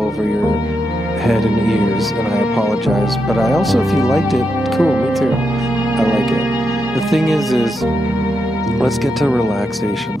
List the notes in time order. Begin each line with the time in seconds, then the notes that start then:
Already playing: D2 D3 A#4
0.42 D#2 A#4
0.83 F3
1.24 A#2 G3
2.05 A#3
2.86 C2 G4
3.26 F3
3.68 G2 G3
4.50 C4
5.32 C2 A#3 G#4
6.14 C3
6.98 G#3
7.81 D#2 G3 A#4
8.66 A#2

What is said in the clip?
over your head and ears, and I apologize. But I also, if you liked it, cool, me too. I like it. The thing is, is let's get to relaxation